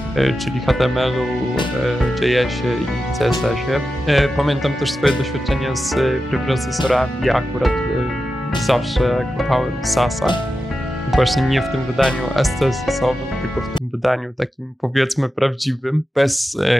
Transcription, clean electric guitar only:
0.00 0.27 A3 medium
0.27 0.70 C#4 medium
0.70 1.12 D4 medium
1.14 1.56 D4 medium
1.57 2.00 D4 medium
2.01 2.44 C#4 medium
2.44 2.87 D4 medium
2.88 3.74 B3 medium
3.75 4.17 D4 medium
4.18 4.60 D4 medium
4.61 5.04 D4 medium
5.05 5.48 D4 medium
5.48 5.91 C#4 medium
5.92 6.35 D4 medium
6.35 7.22 B3 medium
7.22 7.66 D4 medium
7.66 8.08 C#4 medium
8.10 8.52 C#4 medium
8.53 8.96 C#4 medium
8.96 9.39 B3 medium
9.40 9.83 C#4 medium
9.84 10.71 A3 medium
10.71 11.13 C#4 medium
11.14 11.57 C#4 medium
11.58 12.00 C#4 medium
12.01 12.45 C#4 medium
12.45 12.88 B3 medium
12.88 13.32 C#4 medium
13.32 13.78 A3 medium

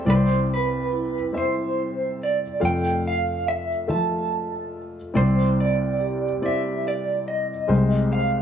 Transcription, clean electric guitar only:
0.10 0.48 C5 medium
0.54 1.37 B4 medium
1.37 2.17 C5 medium
2.23 2.61 D5 medium
2.65 3.03 G5 medium
3.07 3.45 F5 medium
3.48 3.90 E5 medium
3.90 4.81 A5 medium
5.17 5.60 C5 medium
5.60 6.45 D5 medium
6.46 6.87 E5 medium
6.88 7.27 D5 medium
7.28 8.12 D#5 medium
8.13 8.41 F5 medium

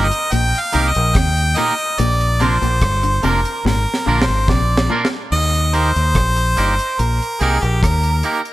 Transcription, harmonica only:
0.05 0.34 D#5 loud
0.32 0.62 G5 loud
0.60 0.90 F5 loud
0.88 1.17 D#5 loud
1.16 1.59 G5 loud
1.58 2.01 D#5 loud
1.99 2.44 D5 loud
2.42 3.26 C5 loud
3.25 3.66 A#4 medium
3.67 4.24 A#4 medium
4.22 4.52 C5 medium
4.51 4.91 D5 medium
5.32 5.76 D#5 loud
5.74 7.01 C5 loud
7.00 7.43 A#4 medium
7.41 7.64 G#4 medium
7.63 7.82 G4 medium
7.83 8.42 A#4 medium

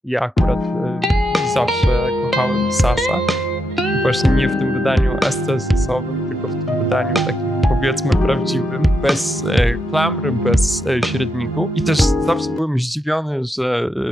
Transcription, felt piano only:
0.37 4.20 F3 medium
0.37 4.21 G#3 medium
0.37 4.22 D#4 medium
0.37 4.22 G5 medium
4.24 8.08 D#3 medium
4.24 8.09 G3 medium
4.24 8.08 G#3 medium
4.24 8.09 C4 medium
6.68 6.90 D#5 medium
6.92 7.14 F5 medium
7.16 7.61 G5 medium
7.64 8.09 G#5 medium
8.11 11.95 F3 medium
8.11 11.95 G#3 medium
8.11 11.96 D#4 medium
8.11 8.20 F#4 medium
8.21 12.00 G4 medium
11.98 12.58 D#3 medium
11.98 12.58 A#3 medium
11.98 12.58 C#4 medium
11.98 12.58 G#4 medium

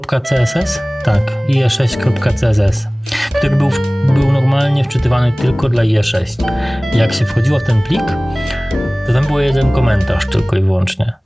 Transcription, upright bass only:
0.36 1.09 D2 medium
1.13 1.86 A2 medium
1.90 2.26 G2 medium
2.29 2.65 C#2 medium
2.66 3.40 A2 medium
3.44 4.18 G2 medium
4.20 4.94 A2 medium
4.98 5.46 D2 medium
5.49 5.62 G2 medium
5.62 5.75 A2 medium
5.75 6.35 A1 medium
6.40 6.52 A#1 medium
6.53 6.89 C2 medium
6.92 7.28 G2 medium
7.30 8.04 G1 medium
8.07 8.81 F1 medium
8.85 9.58 G1 medium
9.62 10.35 C2 medium
10.38 10.53 G1 medium

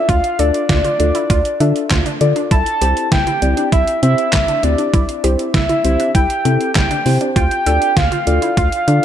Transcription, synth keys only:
0.39 0.63 D4 medium
0.39 0.63 F4 medium
0.39 0.63 A4 medium
0.39 0.63 D5 medium
1.00 1.23 D4 medium
1.00 1.23 F4 medium
1.00 1.23 A4 medium
1.00 1.23 D5 medium
1.60 1.84 D4 medium
1.60 1.84 F4 medium
1.60 1.84 A4 medium
1.60 1.84 E5 loud
2.21 2.45 D4 medium
2.21 2.45 F4 medium
2.21 2.45 A4 medium
2.21 2.45 D5 loud
2.81 3.05 C4 medium
2.81 3.05 E4 medium
2.81 3.05 G4 medium
2.81 3.05 C5 medium
3.42 3.66 C4 medium
3.42 3.66 E4 medium
3.42 3.66 G4 medium
3.42 3.66 D5 medium
4.03 4.26 C4 medium
4.03 4.26 E4 medium
4.03 4.26 G4 medium
4.03 4.26 C5 medium
4.63 4.87 C4 medium
4.63 4.87 E4 medium
4.63 4.87 G4 medium
4.63 4.87 D5 medium
5.24 5.48 C4 medium
5.24 5.48 E4 medium
5.24 5.48 G4 medium
5.24 5.48 C5 medium
5.85 6.08 C4 medium
5.85 6.08 E4 medium
5.85 6.08 G4 medium
5.85 6.08 C5 medium
6.45 6.69 C4 medium
6.45 6.69 E4 medium
6.45 6.69 G4 medium
6.45 6.69 A4 medium
7.06 7.29 C4 medium
7.06 7.29 E4 medium
7.06 7.29 G4 medium
7.06 7.29 C5 medium
7.66 7.90 D4 medium
7.66 7.90 F4 medium
7.66 7.90 A4 medium
7.66 7.90 D5 medium
8.27 8.51 D4 medium
8.27 8.51 F4 medium
8.27 8.51 A4 medium
8.27 8.51 D5 medium
8.88 9.05 D4 medium
8.88 9.05 F4 medium
8.88 9.05 A4 medium
8.88 9.05 D5 medium

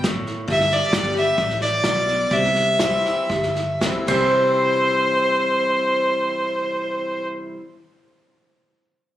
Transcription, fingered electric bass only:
0.00 0.23 G1 medium
0.48 0.80 G1 medium
0.93 1.31 G1 medium
1.38 1.77 A1 medium
1.84 2.24 B1 medium
2.31 3.01 C2 medium
3.30 3.86 G1 medium
4.08 7.24 C2 medium

